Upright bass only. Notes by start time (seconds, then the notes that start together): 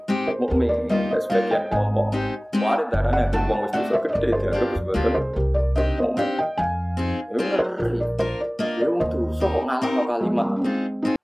0.51 D#2
1.72 G#1
2.93 F#1
4.15 G1
4.75 F2
4.95 D2
5.15 C2
5.36 C2
6.59 F2
7.80 A#1
9.01 D#2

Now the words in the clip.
mukmin. Dan sebagian kelompok khawarij darahnya agar wong wis dosa gede dianggap sebagai mukmin. Ya ngeri. Lha wong dosa kok ngalahno kalimat